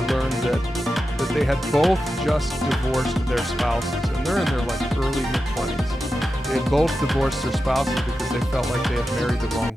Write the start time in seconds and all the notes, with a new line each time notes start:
0.00 D3 F3 A#3 F4
0.09 A#3 F4, kick, clap, closed hi-hat
0.20 A#1 D3 F3 A#3 F4 A4 C5 C6, closed hi-hat
0.31 A#2 F4 F5, open hi-hat, ride
0.42 C2 D4 F4 F5, closed hi-hat
0.53 D3 F3 A#3 F4 A#4 D5 D6, kick, closed hi-hat
0.64 A#1 F4 F5, closed hi-hat
0.75 A#1 D4 F4 F5, open hi-hat, ride
0.86 A#2 D3 F3 A#3 F4 A#4 D5 D6, high conga
0.97 A#3 F4 F5, kick, clap, closed hi-hat
1.08 A#1 D3 F3 A#3 F4 F5, closed hi-hat
1.19 A#1 D3 F3 A#3 F4 A#4 D5 D6, open hi-hat, ride
1.30 A#1 D3 F3 A#3 D4 F4 F5, closed hi-hat, high conga
1.41 D3 F3 A#3 F4 F5, kick, closed hi-hat
1.52 A#1 F4 A4 C5 C6, closed hi-hat
1.63 A#2 D3 F3 A#3 D4 F4 F5, open hi-hat, ride
1.73 A#1 D3 F3 A#3 F4 A4 A5, closed hi-hat
1.84 A#3 F4 F5, kick, clap, closed hi-hat
1.95 A#1 D3 F3 A#3 F4 A4 A5, closed hi-hat
2.06 A#2 F4 F5, open hi-hat, ride
2.17 C2 D4 F4 F5, closed hi-hat
2.28 C3 G3 A3 F4 A4 F5 F6, kick, closed hi-hat
2.39 F1 F4 F5, closed hi-hat
2.50 F1 D4 F4 F5, open hi-hat, ride
2.61 F2 C3 G3 A3 F4 F5, closed hi-hat, high conga
2.72 A3 A4 F5 F6, kick, clap, closed hi-hat
2.83 F1 C3 G3 A3 F4 F5, closed hi-hat
2.94 F1 C3 G3 A3 F4 A4 F5 F6, open hi-hat, ride
3.05 F1 C3 G3 A3 D#4 F4 F5, closed hi-hat, high conga
3.16 C3 G3 A3 F4 F5, kick, closed hi-hat, high conga
3.27 F1 F4 F5, closed hi-hat, high conga
3.38 F2 C3 G3 A3 D4 F4 D#5 G5 G6, clap, open hi-hat, ride
3.49 F1 C3 G3 A3 F4 F5, closed hi-hat
3.60 A3 F4 F5, kick, clap, closed hi-hat
3.71 F1 C3 G3 A3 F4 C5 D#5 D#6, closed hi-hat
3.82 F2 F4 F5, open hi-hat, ride
3.93 G1 D#4 F4 F5, closed hi-hat
4.04 C3 G3 A3 F4 A4 F5 F6, kick, closed hi-hat
4.14 F1 F4 F5, closed hi-hat
4.25 F1 D4 F4 F5, open hi-hat, ride
4.36 F2 C3 G3 A3 F4 D#5 G5 G6, closed hi-hat, high conga
4.47 A3 F4 F5, kick, clap, closed hi-hat
4.58 F1 C3 G3 A3 F4 F5, closed hi-hat
4.69 F1 C3 G3 A3 F4 D#5 G5 G6, open hi-hat, ride
4.80 F1 C3 G3 A3 D#4 F4 F5, closed hi-hat, high conga
4.91 C3 G3 A3 F4 F5, kick, closed hi-hat
5.02 F1 F4 F5 A5 A6, closed hi-hat
5.13 F1 C3 G3 A3 D4 F4 F5, open hi-hat, ride
5.24 D#1 C3 G3 A3 F4 G5 A#5 A#6, closed hi-hat
5.35 A3 F4 F5, kick, clap, closed hi-hat
5.46 F1 C3 G3 A3 F4 A5 C6 C7, closed hi-hat
5.57 F1 F4 F5, open hi-hat, ride
5.68 F1 D#4 F4 F5, closed hi-hat
5.79 C3 G3 A#3 D#4 D#5 G5 G6, kick, closed hi-hat
5.90 C2 F4 C5 C6, closed hi-hat
6.01 C2 D4 C5 C6, open hi-hat, ride
6.12 G1 C3 G3 A#3 D#4 C5 C6, closed hi-hat, high conga
6.22 A#3 D#5 G5 G6, kick, clap, closed hi-hat
6.33 C2 C3 G3 A#3 D#4 C5 C6, closed hi-hat
6.44 C2 C3 G3 A#3 D#4 D#5 G5 G6, open hi-hat, ride
6.55 C2 C3 G3 A#3 D#4 C5 C6, closed hi-hat, high conga
6.66 C3 G3 A#3 D#4 C5 C6, kick, closed hi-hat, high conga
6.77 C2 F4 C5 C6, closed hi-hat, high conga
6.88 G1 C3 G3 A#3 D4 D#4 C5 A5 A6, clap, open hi-hat, ride
6.99 C2 C3 G3 A#3 D#4 C5 C6, closed hi-hat
7.10 A#3 C5 C6, kick, clap, closed hi-hat
7.21 C2 C3 G3 A#3 D#4 D5 F5 F6, closed hi-hat
7.32 G1 C5 C6, open hi-hat, ride
7.43 D2 D#4 C5 C6, closed hi-hat
7.54 C3 G3 A#3 C4 D#4 D#5 G5 G6, kick, closed hi-hat
7.65 C2 F4 C5 C6, closed hi-hat
7.76 C2 D4 C5 C6, open hi-hat, ride
7.87 G1 C3 G3 C4 D#4 C5 A5 A6, closed hi-hat, high conga
7.98 A#3 C6, kick, clap, closed hi-hat
8.09 C2 C3 G3 A#3 C4 D#4 C5 C6, closed hi-hat
8.20 C2 C3 G3 C4 D#4 C5 A5 A6, open hi-hat, ride
8.30 C2 C3 G3 C4 D#4 C5 C6, closed hi-hat, high conga
8.41 C3 G3 A#3 C4 D#4 C5 C6, kick, closed hi-hat
8.52 C2 F4 D5 F5 F6, closed hi-hat
8.63 G1 C3 G3 C4 D4 D#4 C5 C6, open hi-hat, ride
8.74 C2 C3 G3 C4 D#4 A#4 D5 D6, closed hi-hat
8.85 A#3 C5 C6, kick, clap, closed hi-hat
8.96 C2 C3 G3 A#3 C4 D#4 A#4 D5 D6, closed hi-hat
9.07 G1 C5 C6, open hi-hat, ride
9.18 D2 D#4 C5 C6, closed hi-hat
9.29 D#3 G3 A#3 G4 D#5 G5 G6, kick, closed hi-hat
9.40 D#2 F4 A#4 A#5, closed hi-hat
9.51 D#2 D4 A#4 A#5, open hi-hat, ride
9.62 D#1 D#3 G3 A#3 G4 A#4 A#5, closed hi-hat, high conga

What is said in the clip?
learned that that they had both just divorced their spouses, and they're in their like early mid twenties they had both divorced their spouses because they felt like they had married the wrong